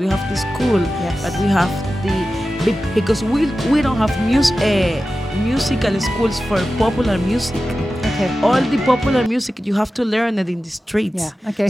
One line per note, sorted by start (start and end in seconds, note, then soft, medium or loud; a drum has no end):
0.00 0.11 E3 soft
0.00 0.11 G#3 soft
0.00 0.10 B3 soft
0.00 0.11 E4 medium
0.10 0.33 G1 medium
0.10 0.36 G2 medium
0.10 0.36 D3 medium
0.10 0.36 G3 medium
0.10 0.36 B3 medium
0.10 0.35 D4 medium
0.10 0.34 G4 medium
0.10 2.09 B4 medium
0.10 2.09 D5 medium
0.10 0.37 G5 medium
0.10 2.09 G5 medium
0.10 2.09 D6 medium
0.10 kick loud
0.10 open hi-hat medium
0.35 0.57 G1 medium
0.35 0.60 G3 soft
0.35 0.60 B3 soft
0.35 0.61 D4 medium
0.35 0.61 G4 medium
0.35 0.61 A5 loud
0.35 kick medium
0.35 open hi-hat medium
0.59 0.82 G1 medium
0.59 0.85 G2 medium
0.59 0.86 D3 medium
0.59 0.86 G3 medium
0.59 0.86 B3 medium
0.59 0.86 D4 medium
0.59 0.84 G4 medium
0.59 1.10 G5 medium
0.59 snare loud
0.59 open hi-hat medium
0.85 1.07 E2 medium
0.85 1.37 G3 soft
0.85 1.36 B3 soft
0.85 1.35 D4 soft
0.85 1.35 G4 medium
0.85 kick medium
0.85 open hi-hat medium
1.10 1.32 G1 medium
1.10 1.33 F#5 medium
1.10 kick loud
1.10 open hi-hat medium
1.34 1.57 G1 medium
1.34 1.60 B3 soft
1.34 1.60 D4 soft
1.34 1.60 G4 soft
1.34 2.07 G5 loud
1.34 open hi-hat medium
1.38 1.60 G3 soft
1.59 1.82 G1 medium
1.59 1.85 G2 medium
1.59 1.85 D3 medium
1.59 1.86 G3 medium
1.59 1.86 B3 medium
1.59 1.84 D4 medium
1.59 1.84 G4 medium
1.59 snare loud
1.59 open hi-hat medium
1.84 2.06 G1 medium
1.84 2.10 G3 soft
1.84 2.10 B3 soft
1.84 2.10 D4 soft
1.84 2.10 G4 medium
1.84 kick medium
1.84 open hi-hat medium
2.08 2.31 A1 medium
2.08 2.34 A2 medium
2.08 2.35 E3 medium
2.08 2.35 A3 medium
2.08 2.34 C#4 medium
2.08 2.32 E4 medium
2.08 6.02 A4 medium
2.08 4.06 C#5 medium
2.08 4.06 E5 medium
2.08 2.47 A5 loud
2.08 4.06 C#6 medium
2.08 kick loud
2.08 open hi-hat medium
2.33 2.56 A1 medium
2.33 2.58 A3 soft
2.33 2.59 C#4 soft
2.33 2.59 E4 medium
2.33 kick medium
2.33 open hi-hat medium
2.45 2.84 E5 medium
2.58 2.81 A1 medium
2.58 2.84 A2 medium
2.58 2.84 E3 medium
2.58 2.84 A3 medium
2.58 2.83 C#4 medium
2.58 2.82 E4 medium
2.58 snare loud
2.58 open hi-hat medium
2.83 3.06 F#2 medium
2.83 3.34 A3 soft
2.83 3.33 C#4 soft
2.83 3.32 E4 medium
2.83 3.79 C#5 medium
2.83 kick medium
2.83 open hi-hat medium
3.08 3.30 A1 medium
3.08 kick loud
3.08 open hi-hat medium
3.33 3.55 A1 medium
3.33 3.59 A3 soft
3.33 3.59 C#4 soft
3.33 3.58 E4 medium
3.33 open hi-hat medium
3.58 3.80 A1 medium
3.58 3.84 A2 loud
3.58 3.84 E3 medium
3.58 3.84 A3 medium
3.58 3.84 C#4 loud
3.58 3.82 E4 loud
3.58 snare loud
3.58 open hi-hat medium
3.83 4.05 F#1 medium
3.83 4.08 A3 medium
3.83 4.09 C#4 medium
3.83 4.08 E4 medium
3.83 kick medium
3.83 open hi-hat medium
4.07 4.30 F1 medium
4.07 4.33 F2 medium
4.07 4.33 C3 medium
4.07 4.33 F3 medium
4.07 4.34 A3 medium
4.07 4.33 C4 medium
4.07 4.32 F4 medium
4.07 4.82 C5 medium
4.07 4.82 F5 medium
4.07 4.33 G5 medium
4.07 4.82 C6 medium
4.07 kick loud
4.07 open hi-hat medium
4.33 4.55 F1 medium
4.33 4.57 F3 soft
4.33 4.58 A3 medium
4.33 4.58 C4 medium
4.33 4.58 F4 medium
4.33 4.57 A5 medium
4.33 kick medium
4.33 open hi-hat medium
4.57 4.80 G1 medium
4.57 4.83 F2 medium
4.57 4.83 C3 medium
4.57 4.83 F3 medium
4.57 4.83 A3 medium
4.57 4.83 C4 medium
4.57 4.82 F4 loud
4.57 5.05 G#5 medium
4.57 snare loud
4.57 open hi-hat medium
4.81 5.04 F#1 medium
4.81 6.04 F#3 medium
4.81 5.32 D4 soft
4.81 5.30 F#4 medium
4.81 6.05 D5 medium
4.81 6.05 F#5 medium
4.81 6.06 D6 medium
4.81 kick loud
4.81 open hi-hat medium
4.86 5.33 A3 soft
5.06 5.29 F#1 medium
5.06 5.29 F#5 medium
5.06 open hi-hat medium
5.30 5.54 F#1 medium
5.30 5.58 D4 soft
5.30 5.57 F#4 soft
5.30 6.03 F#5 medium
5.30 open hi-hat soft
5.34 5.58 A3 soft
5.56 5.78 F#1 medium
5.56 5.82 F#3 medium
5.56 5.83 A3 medium
5.56 5.82 D4 medium
5.56 5.80 F#4 medium
5.56 snare loud
5.56 open hi-hat medium
5.81 6.03 D#2 loud
5.81 6.07 A3 soft
5.81 6.07 D4 soft
5.81 6.06 F#4 medium
5.81 kick medium
5.81 open hi-hat medium
6.03 6.28 E1 medium
6.03 6.31 E2 medium
6.03 6.31 B2 medium
6.03 6.31 E3 medium
6.03 8.02 B4 medium
6.03 8.02 E5 medium
6.03 8.02 G#5 medium
6.03 6.40 B5 loud
6.03 8.02 E6 medium
6.03 kick loud
6.03 open hi-hat medium
6.08 6.31 G#3 medium
6.08 6.30 B3 medium
6.08 6.29 G#4 medium
6.30 6.52 E1 medium
6.30 6.55 E3 soft
6.30 6.56 G#3 medium
6.30 6.56 B3 medium
6.30 6.55 G#4 medium
6.30 open hi-hat medium
6.41 6.77 G#5 medium
6.56 6.77 E1 medium
6.56 6.81 E2 medium
6.56 6.81 B2 medium
6.56 6.81 E3 medium
6.56 6.81 G#3 medium
6.56 6.79 B3 medium
6.56 6.78 G#4 medium
6.56 snare loud
6.56 open hi-hat medium
6.78 7.02 D2 medium
6.78 7.29 G#3 soft
6.78 7.29 B3 medium
6.78 7.28 G#4 medium
6.78 7.46 G#5 medium
6.78 kick medium
6.78 open hi-hat medium
6.82 7.31 E3 medium
7.05 7.27 E1 medium
7.05 kick loud
7.05 open hi-hat medium
7.29 7.51 E1 medium
7.29 7.54 E3 soft
7.29 7.54 G#3 soft
7.29 7.54 B3 medium
7.29 7.54 G#4 medium
7.29 open hi-hat medium
7.46 7.74 F#5 medium
7.54 7.76 E1 loud
7.54 7.79 E2 medium
7.54 7.79 B2 medium
7.54 7.80 E3 loud
7.54 7.80 G#3 loud
7.54 7.79 B3 loud
7.54 7.78 G#4 loud
7.54 snare medium
7.67 high tom medium
7.78 8.01 E2 loud
7.78 8.03 E3 soft
7.78 8.04 G#3 soft
7.78 8.04 B3 medium
7.78 8.04 G#4 medium
7.78 mid tom medium
7.90 floor tom medium
8.03 8.27 D2 medium
8.03 8.52 D3 medium
8.03 8.54 A3 medium
8.03 8.54 D4 medium
8.03 8.56 F#4 medium
8.03 8.74 A4 medium
8.03 9.26 A4 medium
8.03 8.74 D5 medium
8.03 9.26 D5 medium
8.03 8.30 F#5 loud
8.03 8.74 F#5 medium
8.03 9.26 D6 medium
8.03 kick loud
8.03 crash loud
8.03 crash medium
8.28 8.52 D2 medium
8.28 8.53 A3 medium
8.28 8.53 D4 medium
8.28 8.54 F#4 medium
8.28 8.75 E5 medium
8.28 crash medium
8.53 8.76 D2 medium
8.53 8.78 D3 medium
8.53 8.79 A3 medium
8.53 8.79 D4 medium
8.53 8.77 F#4 medium
8.53 snare loud
8.53 crash medium
8.77 9.01 D2 medium
8.77 9.01 D3 medium
8.77 9.03 A3 soft
8.77 9.04 D4 soft
8.77 9.03 F#4 medium
8.77 9.26 A4 medium
8.77 9.26 D5 medium
8.77 9.24 F#5 loud
8.77 9.26 G#5 medium
8.77 crash medium
9.02 9.26 D2 medium
9.02 9.26 D3 medium
9.02 9.26 A3 medium
9.02 9.26 D4 medium
9.02 9.26 F#4 loud
9.02 kick loud
9.02 crash medium